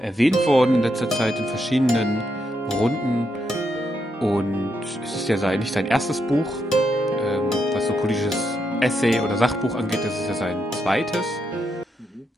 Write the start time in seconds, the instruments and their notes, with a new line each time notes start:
Already playing: steel-string acoustic guitar G3 G4
0.31 steel-string acoustic guitar G#2 F4 C5, clean electric guitar D#3, french horn F4
0.52 clean electric guitar G#3, steel-string acoustic guitar F4
0.73 steel-string acoustic guitar G#3 C4, clean electric guitar C4
0.93 clean electric guitar F4
1.11 steel-string acoustic guitar D#3 C5 D#5, clean electric guitar C4
1.33 clean electric guitar F4, steel-string acoustic guitar F4
1.53 steel-string acoustic guitar A#2, clean electric guitar C4
1.74 steel-string acoustic guitar C3, clean electric guitar G#3
1.89 steel-string acoustic guitar F5
1.93 steel-string acoustic guitar C#3 F4, clean electric guitar G#3, french horn C#4
2.14 clean electric guitar G#3, steel-string acoustic guitar C5
2.35 steel-string acoustic guitar G#3
2.54 clean electric guitar F4
2.71 steel-string acoustic guitar G#2 C5 F5
2.94 clean electric guitar F4, steel-string acoustic guitar F4
3.13 steel-string acoustic guitar G#3
3.34 clean electric guitar G#3, steel-string acoustic guitar C4
3.50 french horn D#4, steel-string acoustic guitar D#5
3.54 steel-string acoustic guitar D#3 F4, clean electric guitar F3
3.74 clean electric guitar A#3, steel-string acoustic guitar A#4
3.94 steel-string acoustic guitar G3 D#4, clean electric guitar D#4
4.14 clean electric guitar G4
4.33 steel-string acoustic guitar A#2 A#4, clean electric guitar D#4, french horn G4
4.54 steel-string acoustic guitar F4, clean electric guitar G4
4.74 steel-string acoustic guitar G3, clean electric guitar D#4, french horn F4
4.94 clean electric guitar A#3, steel-string acoustic guitar D#4
5.12 steel-string acoustic guitar C#3 F4, clean electric guitar F3, french horn G4
5.33 clean electric guitar F3, steel-string acoustic guitar C5
5.52 steel-string acoustic guitar G#3 C4, clean electric guitar G#3
5.73 clean electric guitar C4
5.92 steel-string acoustic guitar G#2 C5, clean electric guitar G#3, french horn F4
6.12 clean electric guitar C4, steel-string acoustic guitar F4
6.32 steel-string acoustic guitar G#3, clean electric guitar G#3, french horn G4
6.52 clean electric guitar F3, steel-string acoustic guitar C4
6.71 steel-string acoustic guitar C3 D#4 C5, clean electric guitar D#3, french horn G#4
6.92 clean electric guitar D#3, steel-string acoustic guitar A#4
7.11 steel-string acoustic guitar G#3 C4, clean electric guitar A#3
7.30 clean electric guitar C4
7.50 steel-string acoustic guitar C3 A#4 D#5, clean electric guitar A#3
7.71 clean electric guitar C4, steel-string acoustic guitar D#4
7.91 steel-string acoustic guitar G#3, clean electric guitar A#3
8.10 clean electric guitar D#3, steel-string acoustic guitar C4
8.30 steel-string acoustic guitar A#2 A#3 C#4 F4 F5, clean electric guitar F3, french horn C#4
8.34 steel-string acoustic guitar C5
8.50 clean electric guitar F3, steel-string acoustic guitar C5
8.71 steel-string acoustic guitar A#3 C#4
8.90 clean electric guitar C#4
9.11 steel-string acoustic guitar F3 C5 F5
9.31 clean electric guitar C#4, steel-string acoustic guitar F4
9.51 steel-string acoustic guitar A#3
9.71 clean electric guitar F3, steel-string acoustic guitar C#4
9.91 steel-string acoustic guitar D#3 G#3 D#4 D#5, clean electric guitar A#3, french horn D#4
9.95 steel-string acoustic guitar G#4
10.11 clean electric guitar A#3, steel-string acoustic guitar G#4
10.31 steel-string acoustic guitar G#3 D#4, clean electric guitar D#4
10.50 clean electric guitar G#4
10.70 steel-string acoustic guitar A#2 G#4 D#5, clean electric guitar D#4
10.90 clean electric guitar G#4, steel-string acoustic guitar G#4
11.11 steel-string acoustic guitar G#3 A#4, clean electric guitar D#4
11.31 clean electric guitar A#3, steel-string acoustic guitar D#4
11.50 steel-string acoustic guitar D#3, clean electric guitar F3, french horn F4
11.54 steel-string acoustic guitar F4
11.73 clean electric guitar A#3, steel-string acoustic guitar F4